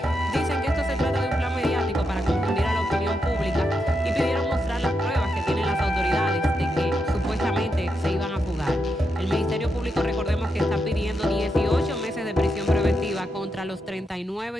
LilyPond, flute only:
\new Staff \with { instrumentName = "Flute" } { \time 4/4 \key e \minor \tempo 4 = 187 b''4 g''8 g''8 e''4 e''8 g''8~ | g''4. r4. fis''8 a''8 | b''4 g''8 e''8 e''4 d''8 e''8~ | e''2~ e''8 r8 g''8 a''8 |
b''8 a''4 g''2~ g''8~ | g''2 r4 g''8 a''8 | r1 | r1 |
r1 | r1 | r1 | }